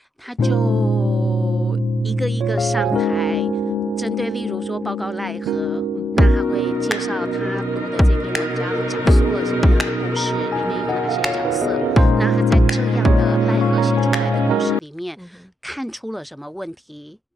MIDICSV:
0, 0, Header, 1, 4, 480
1, 0, Start_track
1, 0, Key_signature, -5, "minor"
1, 0, Tempo, 722892
1, 264, Time_signature, 4, 2, 24, 8
1, 9821, End_track
2, 0, Start_track
2, 0, Title_t, "Tine electric piano"
2, 0, Program_c, 0, 4
2, 256, Note_on_c, 0, 46, 68
2, 263, Note_on_c, 0, 56, 58
2, 267, Note_on_c, 0, 61, 64
2, 272, Note_on_c, 0, 63, 62
2, 279, Note_on_c, 0, 65, 59
2, 282, Note_on_c, 0, 72, 75
2, 399, Control_c, 0, 64, 127
2, 1448, Note_off_c, 0, 65, 0
2, 1449, Note_off_c, 0, 72, 0
2, 1598, Note_on_c, 0, 73, 56
2, 1601, Note_on_c, 0, 65, 52
2, 1701, Note_off_c, 0, 73, 0
2, 1702, Note_off_c, 0, 65, 0
2, 1711, Note_on_c, 0, 77, 65
2, 1713, Note_on_c, 0, 68, 54
2, 1831, Note_off_c, 0, 77, 0
2, 1832, Note_off_c, 0, 68, 0
2, 1841, Note_on_c, 0, 80, 64
2, 1846, Note_on_c, 0, 72, 56
2, 1914, Note_off_c, 0, 46, 0
2, 1917, Note_off_c, 0, 56, 0
2, 1919, Note_off_c, 0, 61, 0
2, 1921, Note_off_c, 0, 63, 0
2, 1937, Note_on_c, 0, 56, 73
2, 1943, Note_on_c, 0, 61, 61
2, 1950, Note_on_c, 0, 63, 63
2, 1953, Control_c, 0, 64, 0
2, 1957, Note_on_c, 0, 66, 62
2, 1963, Note_on_c, 0, 70, 75
2, 2066, Note_off_c, 0, 80, 0
2, 2068, Note_off_c, 0, 72, 0
2, 2069, Control_c, 0, 64, 127
2, 3594, Note_off_c, 0, 56, 0
2, 3597, Note_off_c, 0, 61, 0
2, 3600, Note_off_c, 0, 63, 0
2, 3604, Note_off_c, 0, 66, 0
2, 3607, Note_off_c, 0, 70, 0
2, 3624, Note_on_c, 0, 56, 55
2, 3628, Note_on_c, 0, 61, 49
2, 3631, Note_on_c, 0, 63, 51
2, 3632, Note_on_c, 0, 66, 48
2, 3636, Note_on_c, 0, 70, 58
2, 4096, Note_on_c, 0, 59, 68
2, 4097, Note_off_c, 0, 61, 0
2, 4102, Note_off_c, 0, 63, 0
2, 4104, Note_off_c, 0, 56, 0
2, 4105, Note_on_c, 0, 61, 68
2, 4108, Note_off_c, 0, 66, 0
2, 4110, Note_off_c, 0, 70, 0
2, 4110, Note_on_c, 0, 63, 61
2, 4113, Control_c, 0, 64, 0
2, 4117, Note_on_c, 0, 66, 61
2, 4122, Note_on_c, 0, 70, 75
2, 4212, Control_c, 0, 64, 127
2, 5994, Note_off_c, 0, 59, 0
2, 5998, Note_off_c, 0, 61, 0
2, 6001, Note_off_c, 0, 63, 0
2, 6004, Note_off_c, 0, 66, 0
2, 6007, Note_off_c, 0, 70, 0
2, 6013, Note_on_c, 0, 59, 70
2, 6018, Note_on_c, 0, 61, 62
2, 6026, Note_on_c, 0, 63, 61
2, 6032, Note_on_c, 0, 66, 62
2, 6039, Note_on_c, 0, 68, 82
2, 6749, Note_on_c, 0, 82, 66
2, 6970, Note_off_c, 0, 82, 0
2, 6987, Note_on_c, 0, 80, 66
2, 7194, Note_off_c, 0, 59, 0
2, 7197, Note_off_c, 0, 61, 0
2, 7201, Note_off_c, 0, 63, 0
2, 7204, Note_off_c, 0, 66, 0
2, 7208, Note_off_c, 0, 68, 0
2, 7209, Note_off_c, 0, 80, 0
2, 7230, Note_on_c, 0, 78, 67
2, 7231, Note_on_c, 0, 75, 58
2, 7234, Note_on_c, 0, 66, 47
2, 7348, Note_off_c, 0, 78, 0
2, 7362, Note_on_c, 0, 77, 64
2, 7456, Note_off_c, 0, 75, 0
2, 7457, Note_off_c, 0, 66, 0
2, 7461, Note_off_c, 0, 77, 0
2, 7471, Note_on_c, 0, 77, 74
2, 7472, Note_on_c, 0, 73, 67
2, 7474, Note_on_c, 0, 65, 59
2, 7591, Note_off_c, 0, 73, 0
2, 7592, Note_off_c, 0, 65, 0
2, 7601, Note_on_c, 0, 71, 71
2, 7605, Note_on_c, 0, 63, 64
2, 7691, Note_off_c, 0, 77, 0
2, 7702, Note_off_c, 0, 71, 0
2, 7705, Note_off_c, 0, 63, 0
2, 7711, Note_on_c, 0, 75, 69
2, 7713, Note_on_c, 0, 68, 69
2, 7717, Note_on_c, 0, 59, 55
2, 7832, Note_off_c, 0, 68, 0
2, 7834, Note_off_c, 0, 59, 0
2, 7842, Note_on_c, 0, 70, 57
2, 7845, Note_on_c, 0, 61, 47
2, 7931, Note_off_c, 0, 75, 0
2, 7939, Note_off_c, 0, 61, 0
2, 7942, Note_on_c, 0, 46, 97
2, 7945, Note_on_c, 0, 56, 97
2, 7947, Note_on_c, 0, 61, 91
2, 7950, Note_on_c, 0, 63, 93
2, 7952, Note_on_c, 0, 65, 89
2, 7954, Control_c, 0, 64, 0
2, 7955, Note_on_c, 0, 72, 110
2, 8066, Note_off_c, 0, 70, 0
2, 8073, Control_c, 0, 64, 127
2, 8541, Note_off_c, 0, 46, 0
2, 8543, Note_off_c, 0, 56, 0
2, 8544, Note_off_c, 0, 61, 0
2, 8545, Note_off_c, 0, 63, 0
2, 8546, Note_off_c, 0, 65, 0
2, 8548, Note_off_c, 0, 72, 0
2, 8660, Note_on_c, 0, 46, 80
2, 8663, Note_on_c, 0, 56, 79
2, 8665, Note_on_c, 0, 61, 70
2, 8669, Note_on_c, 0, 63, 75
2, 8670, Note_on_c, 0, 65, 75
2, 8673, Note_on_c, 0, 73, 92
2, 8908, Note_off_c, 0, 73, 0
2, 9038, Note_on_c, 0, 85, 59
2, 9041, Note_on_c, 0, 77, 51
2, 9141, Note_off_c, 0, 85, 0
2, 9142, Note_off_c, 0, 77, 0
2, 9149, Note_on_c, 0, 82, 66
2, 9153, Note_on_c, 0, 73, 55
2, 9270, Note_off_c, 0, 82, 0
2, 9272, Note_off_c, 0, 73, 0
2, 9278, Note_on_c, 0, 80, 66
2, 9283, Note_on_c, 0, 72, 53
2, 9381, Note_off_c, 0, 80, 0
2, 9383, Note_off_c, 0, 72, 0
2, 9387, Note_on_c, 0, 77, 66
2, 9391, Note_on_c, 0, 68, 56
2, 9454, Note_off_c, 0, 46, 0
2, 9455, Note_off_c, 0, 56, 0
2, 9456, Note_off_c, 0, 61, 0
2, 9458, Note_off_c, 0, 63, 0
2, 9459, Note_off_c, 0, 65, 0
2, 9509, Note_off_c, 0, 77, 0
2, 9511, Note_off_c, 0, 68, 0
2, 9520, Note_on_c, 0, 75, 59
2, 9623, Note_on_c, 0, 56, 83
2, 9625, Note_on_c, 0, 61, 76
2, 9627, Note_on_c, 0, 63, 80
2, 9632, Note_on_c, 0, 66, 82
2, 9633, Control_c, 0, 64, 0
2, 9634, Note_on_c, 0, 70, 97
2, 9739, Control_c, 0, 64, 127
2, 9745, Note_off_c, 0, 75, 0
2, 9821, Note_off_c, 0, 56, 0
2, 9821, Note_off_c, 0, 61, 0
2, 9821, Note_off_c, 0, 63, 0
2, 9821, Note_off_c, 0, 66, 0
2, 9821, Note_off_c, 0, 70, 0
2, 9821, End_track
3, 0, Start_track
3, 0, Title_t, "String section"
3, 0, Program_c, 1, 48
3, 4106, Note_on_c, 1, 54, 64
3, 4107, Note_on_c, 1, 47, 73
3, 4107, Note_on_c, 1, 70, 84
3, 4108, Note_on_c, 1, 63, 63
3, 7918, Note_off_c, 1, 54, 0
3, 7919, Note_off_c, 1, 47, 0
3, 7919, Note_off_c, 1, 63, 0
3, 7919, Note_off_c, 1, 70, 0
3, 7945, Note_on_c, 1, 61, 84
3, 7946, Note_on_c, 1, 56, 68
3, 7947, Note_on_c, 1, 58, 65
3, 9608, Note_off_c, 1, 56, 0
3, 9609, Note_off_c, 1, 58, 0
3, 9622, Note_on_c, 1, 63, 65
3, 9624, Note_on_c, 1, 54, 72
3, 9625, Note_on_c, 1, 70, 80
3, 9821, Note_off_c, 1, 54, 0
3, 9821, Note_off_c, 1, 61, 0
3, 9821, Note_off_c, 1, 63, 0
3, 9821, Note_off_c, 1, 70, 0
3, 9821, End_track
4, 0, Start_track
4, 0, Title_t, "Drums"
4, 4104, Note_on_c, 9, 36, 108
4, 4171, Note_off_c, 9, 36, 0
4, 4589, Note_on_c, 9, 26, 113
4, 4655, Note_off_c, 9, 26, 0
4, 5306, Note_on_c, 9, 36, 83
4, 5373, Note_off_c, 9, 36, 0
4, 5546, Note_on_c, 9, 26, 108
4, 5612, Note_off_c, 9, 26, 0
4, 6024, Note_on_c, 9, 36, 107
4, 6090, Note_off_c, 9, 36, 0
4, 6395, Note_on_c, 9, 36, 86
4, 6461, Note_off_c, 9, 36, 0
4, 6508, Note_on_c, 9, 26, 117
4, 6574, Note_off_c, 9, 26, 0
4, 7464, Note_on_c, 9, 26, 109
4, 7531, Note_off_c, 9, 26, 0
4, 7943, Note_on_c, 9, 36, 106
4, 8009, Note_off_c, 9, 36, 0
4, 8315, Note_on_c, 9, 36, 91
4, 8381, Note_off_c, 9, 36, 0
4, 8428, Note_on_c, 9, 26, 117
4, 8494, Note_off_c, 9, 26, 0
4, 8666, Note_on_c, 9, 36, 89
4, 8732, Note_off_c, 9, 36, 0
4, 9385, Note_on_c, 9, 26, 109
4, 9451, Note_off_c, 9, 26, 0
4, 9821, End_track
0, 0, End_of_file